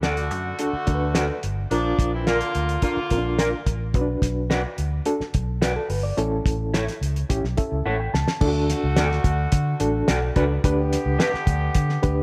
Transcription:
Already playing: fingered electric bass D2, reed electric piano A4
0.02 horn section D3 A3 F#4, clean electric guitar F#4 A4 D5, snare, closed hi-hat
0.17 closed hi-hat
0.31 fingered electric bass F#2, closed hi-hat
0.59 horn section D3 A3 F#4, reed electric piano D4 F#4 A4, closed hi-hat
0.73 muted fingered electric bass stroke
0.87 fingered electric bass D2, reed electric piano D4 F#4 A#4, kick, closed hi-hat
0.94 reed electric piano B4
1.15 clean electric guitar F#4 A4 D5, snare, closed hi-hat
1.43 fingered electric bass G1, closed hi-hat
1.71 fingered electric bass A#1, horn section A#2 F3 D4, reed electric piano D4 F4 A#4, closed hi-hat
1.99 fingered electric bass A#1, kick, closed hi-hat
2.13 horn section E3 C4 E4
2.26 horn section D3 A#3 F4, clean electric guitar F4 A#4 D5, snare, closed hi-hat
2.41 closed hi-hat
2.55 fingered electric bass D2, closed hi-hat
2.69 closed hi-hat
2.82 horn section D3 A#3 F4, reed electric piano D4 F4 A#4, kick, closed hi-hat
2.97 muted fingered electric bass stroke
3.10 fingered electric bass A#1, reed electric piano C4 F4 A#4, kick, closed hi-hat
3.18 reed electric piano D4
3.39 clean electric guitar F4 A#4 D5, snare, closed hi-hat
3.66 fingered electric bass A1, kick, closed hi-hat
3.94 fingered electric bass B1, reed electric piano C#4 F#4 B4, kick, closed hi-hat
4.01 reed electric piano D4
4.22 fingered electric bass B1, kick, snare, closed hi-hat
4.50 clean electric guitar F#4 B4 D5, snare, closed hi-hat
4.78 fingered electric bass D2, closed hi-hat
5.05 reed electric piano D4 F#4 A4, closed hi-hat
5.20 muted fingered electric bass stroke, snare
5.34 fingered electric bass B1, kick, closed hi-hat
5.62 clean electric guitar F#4 B4 D5, snare, closed hi-hat
5.76 reed electric piano A4
5.90 fingered electric bass G1, reed electric piano B4, open hi-hat
6.03 reed electric piano D5
6.17 fingered electric bass A1, reed electric piano C#4 E4 A4, closed hi-hat
6.45 fingered electric bass A1, kick, closed hi-hat
6.74 clean electric guitar E4 A4 C#5, snare, closed hi-hat
6.88 snare, closed hi-hat
7.01 fingered electric bass C#2, closed hi-hat
7.16 closed hi-hat
7.30 fingered electric bass A1, reed electric piano C#4 E4 G4, kick, closed hi-hat
7.44 fingered electric bass B1, snare
7.57 reed electric piano C#4 E4 A4 E5, kick, closed hi-hat
7.72 fingered electric bass C#2
7.86 fingered electric bass A1, clean electric guitar E4 A4 C#5, reed electric piano F#5
8.00 reed electric piano G5
8.14 fingered electric bass C#2, reed electric piano A5, snare
8.28 snare
8.41 fingered electric bass D2, horn section D3 A3 F#4, reed electric piano D4 E4 A4, kick, crash
8.48 reed electric piano F#4
8.69 snare, closed hi-hat
8.83 fingered electric bass C#2
8.96 fingered electric bass D2, clean electric guitar F#4 A4 D5, snare, closed hi-hat
9.12 snare
9.24 fingered electric bass D2, kick, closed hi-hat
9.52 fingered electric bass D3, kick, closed hi-hat
9.80 fingered electric bass A1, reed electric piano D4 F#4 A4, closed hi-hat
10.08 fingered electric bass B1, clean electric guitar F#4 A4 D5, snare, closed hi-hat
10.36 fingered electric bass C#2, reed electric piano D4 F#4 B4, clean electric guitar F#4 A4 D5, kick, closed hi-hat
10.64 fingered electric bass D2, horn section D3 B3 G4, reed electric piano D4 G4 B4, kick, closed hi-hat
10.93 snare, closed hi-hat
11.06 fingered electric bass C#2
11.19 clean electric guitar D4 G4 B4, snare, closed hi-hat
11.34 muted fingered electric bass stroke, snare
11.47 fingered electric bass D2, kick, closed hi-hat
11.75 fingered electric bass D3, kick, closed hi-hat
11.89 snare
12.02 fingered electric bass D2, reed electric piano D4 G4 B4, kick, closed hi-hat

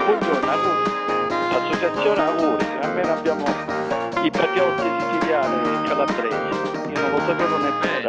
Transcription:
Already playing: grand piano A#2, tonewheel organ F4 A#4 D5 A#5
0.00 baritone saxophone F2, clean electric guitar F4 A#4 D5, tenor saxophone G4
0.20 baritone saxophone F2, grand piano A#3 D4 F4 C5, tenor saxophone G4, snare
0.32 snare
0.41 fingered electric bass G#1, baritone saxophone G#2, grand piano G#2 C4 D#4 G#4 C5 D#5, tonewheel organ D#3 G#3 C4 G#4, tenor saxophone G#4, kick, crash, tambourine
0.53 closed hi-hat
0.63 fingered electric bass A#1, grand piano C4 D#4 G#4 C5 D#5, kick, closed hi-hat, tambourine
0.85 grand piano C4 D#4 G#4 C5 D5, clean electric guitar D#4 G#4 C5 D#5, snare, clap, closed hi-hat, tambourine
1.07 fingered electric bass G#1, baritone saxophone A#2, grand piano C4 D#4 G#4 C5 D#5, closed hi-hat, tambourine
1.19 fingered electric bass G1
1.29 fingered electric bass G#1, grand piano C4 D#4 G#4 C5 D#5, tenor saxophone F4, kick, closed hi-hat, tambourine
1.41 snare
1.51 fingered electric bass C2, grand piano C4 D#4 G#4 C5 D#5, kick, closed hi-hat, tambourine
1.72 fingered electric bass G#1, grand piano C4 D#4 G#4 C5 D#5, clean electric guitar D#4 G#4 C5 D#5, tenor saxophone D#4, snare, clap, closed hi-hat, tambourine
1.84 closed hi-hat
1.94 fingered electric bass D2, baritone saxophone G#2, grand piano C4 D#4 G#4 C5 D5, tenor saxophone D4, kick, open hi-hat, tambourine
2.16 fingered electric bass D#2, baritone saxophone D#2, grand piano D#3 A#3 D#4 G4 A#4 D#5, tonewheel organ G3 A#3 G4, tenor saxophone D#4, kick, closed hi-hat
2.27 closed hi-hat
2.38 fingered electric bass F2, grand piano A#3 D#4 G4 A#4 D#5, tenor saxophone D#4, kick, closed hi-hat, tambourine
2.60 grand piano A#3 D#4 G4 A#4 F5, clean electric guitar D#4 G4 A#4 D#5, snare, clap, closed hi-hat, tambourine
2.81 fingered electric bass D#2, baritone saxophone F2, grand piano A#3 D#4 G4 A#4 D#5, closed hi-hat, tambourine
2.94 fingered electric bass D2
3.03 fingered electric bass D#2, grand piano A#3 D#4 G4 A#4 D#5, kick, closed hi-hat, tambourine
3.15 snare
3.25 fingered electric bass G2, grand piano A#3 D#4 G4 A#4 F5, kick, closed hi-hat, tambourine
3.38 snare
3.47 fingered electric bass D#2, grand piano A#3 D#4 G4 A#4 D#5, clean electric guitar D#4 G4 A#4 D#5, snare, clap, closed hi-hat, tambourine
3.59 closed hi-hat
3.68 fingered electric bass A1, baritone saxophone D#2, grand piano A#3 D#4 G4 A#4 D#5, kick, open hi-hat, tambourine
3.90 fingered electric bass A#1, grand piano A#2 A#3 C#4 F4 A#4 C#5, baritone saxophone A#2, tonewheel organ F3 C#4 F4, kick, closed hi-hat
4.00 closed hi-hat
4.11 fingered electric bass C2, grand piano A#3 C#4 F4 A#4 C#5, kick, closed hi-hat, tambourine
4.16 tenor saxophone F4
4.33 grand piano A#3 C#4 F4 A#4 C#5, clean electric guitar C#4 F4 A#4 C#5, snare, clap, closed hi-hat, tambourine
4.38 tenor saxophone G4
4.55 fingered electric bass A#1, baritone saxophone C3, grand piano A#3 C#4 F4 A#4 C#5, closed hi-hat, tambourine
4.67 fingered electric bass G#1
4.77 fingered electric bass A#1, grand piano A#3 C#4 F4 A#4 C#5, kick, closed hi-hat, tambourine
4.82 tenor saxophone F4
5.00 fingered electric bass C#2, grand piano A#3 C#4 F4 A#4 C#5, kick, closed hi-hat, tambourine
5.12 snare
5.21 fingered electric bass A#1, grand piano A#3 C#4 F4 A#4 C#5, clean electric guitar C#4 F4 A#4 C#5, snare, clap, closed hi-hat, tambourine
5.42 fingered electric bass D2, baritone saxophone A#2, grand piano A#3 C#4 F4 A#4 D#5, kick, closed hi-hat, tambourine
5.47 tenor saxophone D#4
5.64 fingered electric bass D#2, baritone saxophone D#2, grand piano D#3 A#3 D#4 G4 A#4 D#5, tonewheel organ D#3 G3 A#3 G4, kick, closed hi-hat, tambourine
5.74 closed hi-hat
5.86 fingered electric bass F2, grand piano A#3 D#4 G4 A#4 F5, kick, closed hi-hat, tambourine
6.07 grand piano A#3 D#4 G4 A#4 D#5, clean electric guitar D#4 G4 A#4 D#5, tenor saxophone F4, snare, clap, closed hi-hat, tambourine
6.24 tenor saxophone G#4
6.29 fingered electric bass D#2, baritone saxophone F2, grand piano A#3 D#4 G4 A#4 D#5, tenor saxophone G4, closed hi-hat, tambourine
6.42 fingered electric bass D2
6.50 fingered electric bass D#2, grand piano A#3 D#4 G4 A#4 C5, kick, snare, tambourine
6.64 snare
6.73 grand piano A#3 D#4 G4 A#4 D#5, muted fingered electric bass stroke, high tom, tambourine
6.85 fingered electric bass G2, high tom
6.95 grand piano A#3 D#4 G4 A#4 D#5, clean electric guitar D#4 G4 A#4 D#5, tenor saxophone A#4, muted fingered electric bass stroke, clap, mid tom, tambourine
7.07 fingered electric bass D#2, mid tom
7.16 baritone saxophone D#2, fingered electric bass D#3, grand piano A#3 D#4 G4 A#4 D#5, floor tom, tambourine
7.28 floor tom
7.38 fingered electric bass G#1, grand piano G#2 C4 D#4 G#4 C5 D#5, baritone saxophone G#2, tonewheel organ D#3 G#3 C4 G#4, tenor saxophone G#4, kick, tambourine, crash
7.50 closed hi-hat
7.61 fingered electric bass A#1, grand piano C4 D#4 G#4 C5 F5, kick, closed hi-hat, tambourine
7.82 grand piano C4 D#4 G#4 C5 D#5, clean electric guitar D#4 G#4 C5 D#5, tenor saxophone C5, snare, clap, closed hi-hat, tambourine

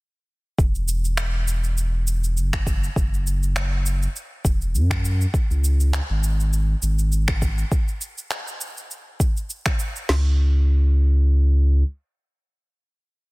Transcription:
0.58 sub bass E1, kick, shaker
0.75 shaker
0.88 shaker
1.05 shaker
1.17 finger snap, shaker
1.48 shaker
1.64 shaker
1.78 shaker
2.07 shaker
2.24 shaker
2.37 sub bass F#1, shaker
2.53 finger snap, kick, shaker
2.67 kick, shaker
2.84 shaker
2.96 sub bass F#1, kick, shaker
3.14 shaker
3.27 shaker
3.43 shaker
3.56 finger snap, shaker
3.86 shaker
4.02 shaker
4.16 shaker
4.45 sub bass E1, kick, shaker
4.61 shaker
4.74 sub bass F#2, shaker
4.91 finger snap, kick, shaker
5.05 shaker
5.21 shaker
5.34 kick, shaker
5.50 sub bass C#2, shaker
5.64 shaker
5.80 shaker
5.93 finger snap, shaker
6.10 sub bass G#1
6.24 shaker
6.40 shaker
6.53 shaker
6.82 sub bass G#1, shaker
6.99 shaker
7.12 shaker
7.28 finger snap, kick, shaker
7.42 kick, shaker
7.58 shaker
7.72 kick, shaker
7.88 shaker
8.01 shaker
8.18 shaker
8.31 finger snap, shaker
8.48 shaker
8.61 shaker
8.77 shaker
8.91 shaker
9.20 kick, shaker
9.37 shaker
9.50 shaker
9.66 finger snap, kick, shaker
9.79 shaker
9.96 shaker
10.09 sub bass C#2, snare, crash

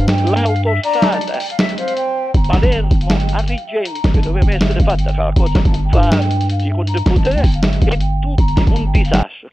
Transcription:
Already playing: 808-style bass G2
0.08 flute G5, finger snap, snare, closed hi-hat
0.18 closed hi-hat
0.27 closed hi-hat
0.37 closed hi-hat
0.46 flute F5, closed hi-hat
0.56 closed hi-hat
0.65 flute E5
0.83 soft synth lead D5, flute A#5, closed hi-hat
0.93 closed hi-hat
1.02 finger snap, snare, closed hi-hat
1.12 flute A5, closed hi-hat
1.21 closed hi-hat
1.28 flute G5, closed hi-hat
1.34 closed hi-hat
1.40 open hi-hat
1.50 flute F5, closed hi-hat
1.59 flute E5, finger snap, snare, closed hi-hat
1.69 closed hi-hat
1.78 soft synth lead C5, flute F5, closed hi-hat
1.88 closed hi-hat
1.97 flute G5, closed hi-hat
2.34 808-style bass G1, flute A#5, kick, closed hi-hat
2.44 closed hi-hat
2.53 808-style bass G1, finger snap, kick, snare, closed hi-hat
2.63 808-style bass G1, flute A5, kick, closed hi-hat
2.72 closed hi-hat
2.82 flute G5
2.91 808-style bass G1, kick, closed hi-hat
3.01 flute F5, closed hi-hat
3.10 flute G5, finger snap, snare, closed hi-hat
3.20 closed hi-hat
3.29 closed hi-hat
3.39 closed hi-hat
3.48 flute F5, closed hi-hat
3.58 closed hi-hat
3.66 flute E5
3.85 flute A#5, closed hi-hat
3.95 closed hi-hat
4.04 808-style bass G1, finger snap, kick, snare, closed hi-hat
4.14 808-style bass G1, flute A5, kick, closed hi-hat
4.23 closed hi-hat
4.33 flute G5
4.42 808-style bass G1, kick, closed hi-hat
4.52 flute F5, closed hi-hat
4.61 flute E5, finger snap, snare, closed hi-hat
4.71 closed hi-hat
4.80 808-style bass G1, flute F5, kick, closed hi-hat
4.90 closed hi-hat
4.99 flute G5, closed hi-hat
5.09 closed hi-hat
5.36 808-style bass G1, flute A#5, kick, closed hi-hat
5.46 closed hi-hat
5.55 808-style bass G1, finger snap, kick, snare, closed hi-hat
5.65 808-style bass G1, flute A5, kick, closed hi-hat
5.74 closed hi-hat
5.84 flute G5
5.93 808-style bass G2, kick, closed hi-hat
6.03 flute F5, closed hi-hat
6.12 flute G5, finger snap, snare, closed hi-hat
6.22 closed hi-hat
6.31 closed hi-hat
6.41 closed hi-hat
6.50 flute F5, closed hi-hat
6.60 closed hi-hat
6.69 flute E5
6.87 flute A#5, closed hi-hat
6.97 closed hi-hat
7.06 808-style bass G1, finger snap, kick, snare, closed hi-hat
7.16 808-style bass G1, flute A5, kick, closed hi-hat
7.25 closed hi-hat
7.31 808-style bass D2, flute G5, closed hi-hat
7.38 closed hi-hat
7.44 808-style bass G1, kick, open hi-hat
7.54 flute F5, closed hi-hat
7.63 flute E5, finger snap, snare, closed hi-hat
7.73 closed hi-hat
7.82 808-style bass G1, flute F5, kick, closed hi-hat
7.92 closed hi-hat
8.00 flute G5, closed hi-hat
8.38 808-style bass G1, flute A#5, kick, closed hi-hat
8.48 closed hi-hat
8.57 808-style bass G1, finger snap, kick, snare, closed hi-hat
8.67 808-style bass G1, flute A5, kick, closed hi-hat
8.76 closed hi-hat
8.86 flute G5
8.95 808-style bass G1, kick, closed hi-hat
9.05 flute F5, closed hi-hat
9.14 flute G5, finger snap, snare, closed hi-hat

